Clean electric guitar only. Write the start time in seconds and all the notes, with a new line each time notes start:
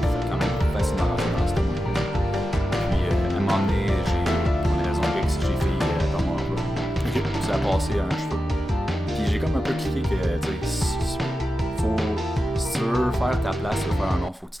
0.02 D4 F4
0.31 E4 G4
0.41 F4 A4
0.60 G4 A#4
0.99 F4 A4
1.18 D4 G4
1.37 D4 F4
1.57 D4 G4
1.85 G4 A#4
2.14 F4 A4
2.53 E4 G4
2.72 D4 F4
2.92 E4 G4
3.11 C4 F4
3.40 E4 G4
3.49 F4 A4
3.68 G4 A#4
4.07 F4 A4
4.26 E4 G4
4.45 D4 F4
4.65 F4 A4
4.93 F4 A4
5.22 E4 G4
5.61 E4 G4
5.81 E4 A4
6.00 E4 G4
6.19 C4 E4
6.38 E4 G4
6.57 E4 A4
6.77 E4 G4
7.15 G4 A#4
7.34 E4 A4
7.54 E4 G4
7.72 D#4 A4
7.92 D#4 G4
8.11 D#4 A4
8.31 D#4 G4
8.51 G4 A#4
8.70 F4 A4
8.89 D#4 G4
9.08 D4 F4
9.28 D#4 G4
9.56 D4 F4
9.85 D#4 G4
10.04 G4 A#4
10.62 D#4 G4
10.81 E4 A4
11.01 E4 G4
11.21 E4 A4
11.40 E4 G4
11.59 G4 A#4
11.79 F4 A4
11.98 E4 G4
12.17 F4 A4
12.37 E4 G4
12.65 G4 A#4
12.94 F4 A4
13.13 E4 G4
13.72 G4 A#4
13.91 F4 A4
14.10 E4 G4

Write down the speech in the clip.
quand même facilement rentré dans ce moule-là. Puis euh, à un moment donné, j'ai, pour une raison X, j'ai failli euh, perdre mon emploi. Puis ça a passé à un cheveu. Puis j'ai comme un peu cliqué que, tu sais, faut. Si tu veux faire ta place, si tu veux faire un nom, faut que tu